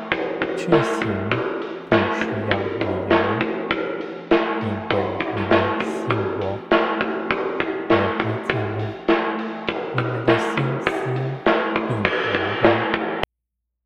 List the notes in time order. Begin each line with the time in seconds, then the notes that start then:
0.12 kick, open hi-hat
0.42 kick, open hi-hat
0.72 snare, open hi-hat
1.02 kick, open hi-hat
1.31 kick, open hi-hat
1.62 open hi-hat
1.91 snare, open hi-hat
2.21 kick, open hi-hat
2.51 kick, open hi-hat
2.81 kick, open hi-hat
3.10 snare, open hi-hat
3.41 kick, open hi-hat
3.71 kick, open hi-hat
4.01 open hi-hat
4.31 snare, open hi-hat
4.61 open hi-hat
4.90 kick, open hi-hat
5.20 kick, open hi-hat
5.36 snare
5.51 snare, open hi-hat
5.80 kick, open hi-hat
6.10 kick, open hi-hat
6.41 open hi-hat
6.71 snare, open hi-hat
7.01 kick, open hi-hat
7.31 kick, open hi-hat
7.60 kick, open hi-hat
7.90 snare, open hi-hat
8.20 kick, open hi-hat
8.49 kick, open hi-hat
8.79 open hi-hat
9.08 snare, open hi-hat
9.39 open hi-hat
9.68 kick, open hi-hat
9.98 kick, open hi-hat
10.28 snare, open hi-hat
10.57 kick, open hi-hat
10.86 kick, open hi-hat
11.16 open hi-hat
11.46 snare, open hi-hat
11.76 kick, open hi-hat
12.05 kick, crash
12.35 kick
12.64 snare, crash
12.94 kick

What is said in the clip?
去行，不需要理由，因为你们信我。我的孩子们，你们的心思必柔软。